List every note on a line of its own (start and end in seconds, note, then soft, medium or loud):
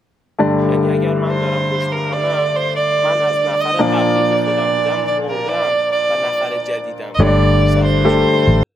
0.39 3.76 G2 soft
0.39 3.76 D3 soft
0.39 3.75 A3 soft
0.39 3.75 D4 soft
0.39 3.75 G4 soft
0.39 3.76 D5 soft
1.28 1.93 C5 medium
1.92 2.14 A#4 soft
2.13 2.58 D5 medium
2.56 2.75 C5 medium
2.76 3.63 D5 medium
3.61 3.83 D#5 medium
3.79 7.16 A#2 soft
3.79 7.16 F3 soft
3.79 7.16 A#3 soft
3.79 7.16 D4 soft
3.79 7.16 F4 soft
3.79 7.16 D5 soft
3.79 4.44 D5 medium
4.44 5.03 D5 medium
5.07 5.17 D5 medium
5.29 5.50 A#4 medium
5.49 5.91 D5 medium
5.92 6.73 D5 medium
7.15 8.22 G1 medium
7.15 7.23 D#5 medium
7.20 8.44 G2 soft
7.20 8.44 D3 soft
7.20 8.01 A3 soft
7.20 8.01 D4 soft
7.20 8.01 G4 soft
7.20 7.26 C#5 soft
7.20 7.84 D5 medium
7.27 8.05 D5 medium
7.85 8.63 C5 medium
8.05 8.63 A3 medium
8.05 8.63 D4 soft
8.05 8.63 G4 soft
8.05 8.63 A4 medium
8.47 8.63 A1 medium